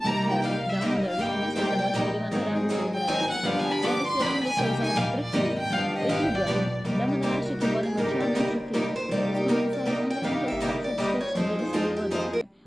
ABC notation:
X:1
M:3/4
L:1/16
Q:"Swing" 1/4=159
K:Cm
V:1 name="Violin"
b2 g2 f2 =e2 _e2 f2 | g12 | z6 g2 a2 _g2 | (3f2 a2 =b2 d'2 c'2 b2 a2 |
g2 a2 f2 d2 e2 g2 | f2 e2 (3f2 g2 d2- d2 z2 | z12 | z12 |
z12 | z12 | z12 |]
V:2 name="Steel-string acoustic guitar"
z12 | z4 c2 d2 e4- | e4 z8 | z12 |
z12 | z12 | z6 ^F2 G2 A2 | B2 d2 e2 c2 B2 c2 |
d2 G2 B2 d2 e2 g2 | f2 =e2 _e2 d2 e2 _d2 | c2 A2 F2 G2 A2 B2 |]
V:3 name="Steel-string acoustic guitar"
[C,G,B,EG]2 [B,EG]2 [C,G,B,EG] z3 [C,G,B,EG] z3 | [C,G,B,EG]2 [B,EG]2 [C,G,B,EG] z3 [C,G,B,EG] z3 | [E,_G,CEA]2 [CEA]2 [E,G,CEA] z3 [E,G,CEA] z3 | [D,F,=B,DG]2 [B,DG]2 [D,F,B,DG] z3 [D,F,B,DG] z3 |
[C,G,B,EG]2 [B,EG]2 [C,G,B,EG] z3 [C,G,B,EG] z3 | [D,F,=B,DG]2 [B,DG]2 [D,F,B,DG] z3 [D,F,B,DG] z3 | [C,G,B,EG]2 [B,EG]2 [C,G,B,EG] z3 [C,G,B,EG] z3 | [C,G,B,EG]2 [B,EG]2 [C,G,B,EG] z3 [C,G,B,EG] z3 |
[C,G,B,EG]2 [B,EG]2 [C,G,B,EG] z3 [C,G,B,EG] z3 | [C,G,B,EG]2 [B,EG]2 [C,G,B,EG] z3 [C,G,B,EG] z3 | [F,A,EFc]2 [EFc]2 [F,A,EFc] z3 [F,A,EFc] z3 |]
V:4 name="Steel-string acoustic guitar"
[C,G,B,EG]2 z2 [C,G,B,EG] z3 [C,G,B,EG] z3 | [C,G,B,EG]2 z2 [C,G,B,EG] z3 [C,G,B,EG] z3 | [E,_G,CEA]2 z2 [E,G,CEA] z3 [E,G,CEA] z3 | [D,F,=B,DG]2 z2 [D,F,B,DG] z3 [D,F,B,DG] z3 |
[C,G,B,EG]2 z2 [C,G,B,EG] z3 [C,G,B,EG] z3 | [D,F,=B,DG]2 z2 [D,F,B,DG] z3 [D,F,B,DG] z3 | [C,G,B,EG]2 z2 [C,G,B,EG] z3 [C,G,B,EG] z3 | [C,G,B,EG]2 z2 [C,G,B,EG] z3 [C,G,B,EG] z3 |
[C,G,B,EG]2 z2 [C,G,B,EG] z3 [C,G,B,EG] z3 | [C,G,B,EG]2 z2 [C,G,B,EG] z3 [C,G,B,EG] z3 | [F,CEA]2 z2 [F,CEA] z3 [F,CEA] z3 |]
V:5 name="Upright bass" clef=bass
C,,12 | G,,,4 C,,4 B,,,4 | A,,,12 | G,,,12 |
C,,4 B,,,4 A,,,4 | G,,,4 A,,,4 =B,,,4 | C,,12 | G,,,12 |
C,,12 | G,,,12 | F,,12 |]